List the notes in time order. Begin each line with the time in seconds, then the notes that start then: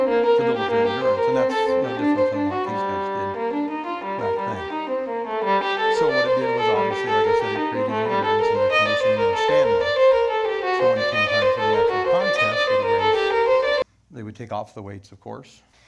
0.08 A#3
0.26 A#4
0.41 A#3
0.57 G4
0.71 A#3
0.87 G4
1.04 C5
1.19 A#4
1.35 C4
1.52 A4
1.68 C4
1.85 G4
1.99 D4
2.18 C5
2.35 D4
2.52 F#4
2.68 G3
3.37 A#3
3.53 D4
3.70 D#4
3.86 F4
4.04 G3
4.21 A#4
4.39 G3
4.56 G4
4.73 D#4
4.90 C4
5.08 A#3
5.27 A3
5.44 G3
5.63 G4
5.79 A4
5.96 A#4
6.11 D5
6.28 C5
6.43 A#4
6.60 A4
6.76 G3
6.93 G4
7.10 A4
7.26 A#4
7.42 G4
7.58 D#4
7.75 C4
7.90 A3
8.08 G3
8.25 A4
8.41 A#4
8.57 C5
8.72 D#5
8.88 D5
9.03 C5
9.19 A#4
9.35 A4
9.50 C5
9.65 A#4
9.83 D5
9.98 C5
10.14 A#4
10.30 A4
10.47 G4
10.64 F#4
10.82 C5
10.99 D5
11.14 D#5
11.29 D5
11.44 C5
11.59 A4
11.75 A#4
11.91 F#4
12.07 C5
12.22 D5
12.38 D#5
12.54 D5
12.69 C5
12.84 A#4
13.01 A4
13.16 G4
13.33 A#4
13.48 C5
13.65 D5